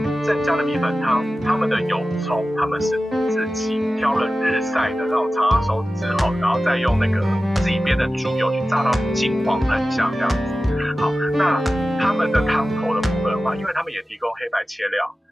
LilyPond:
<<
  \new Staff \with { instrumentName = "Steel-string acoustic guitar" } { \time 4/4 \key d \phrygian \tempo 4 = 88 r1 | r1 | bes'16 r8 d''16 r8 c''8. r16 bes'16 r16 c''8. r16 | c''8 r16 d''16 c''16 r8 bes'16 r16 c''16 r16 d''8 r8. |
a'16 r8 d''16 r8 c''8. r16 a'16 r16 c''8. r16 | }
  \new Staff \with { instrumentName = "Steel-string acoustic guitar" } { \time 4/4 \key d \phrygian <d a'>8 c'8 f8 d'8 d8 a'8 f4 | <a a'>8 c'8 c'8 ees'8 a8 a'8 c'4 | <g, g'>4 f8 d'8 g,8 g'8 f8 c8 | <c g'>8 c'8 g8 d'8 c8 g'8 g8 d8 |
<d a'>8 c'8 f8 d'8 d8 a'8 f4 | }
  \new Staff \with { instrumentName = "Cello" } { \time 4/4 \key d \phrygian d'4 c'8 a8 a8 f4 r8 | r8 c'16 a4~ a16 c'4. r8 | r8 f4. a8 g16 g8. r8 | r8 a4. c'8 bes16 bes8. r8 |
r8 d'16 c'8. a8 a4 g8. r16 | }
  \new DrumStaff \with { instrumentName = "Drums" } \drummode { \time 4/4 r4 r4 r4 r4 | r4 r4 r4 r4 | bd4 <hc bd>4 bd4 <hc bd>8 bd8 | r4 <hc bd>4 bd4 <hc bd>8 bd8 |
r4 <hc bd>4 bd4 <hc bd>4 | }
>>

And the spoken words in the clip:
郑家的米粉汤，他们的油葱他们是自己挑了日晒的那种长长熟之后，然后再用那个自己编的猪油去炸到金黄喷香这样子。好，那他们的汤头的部分的话，因为他们也提供黑白切料，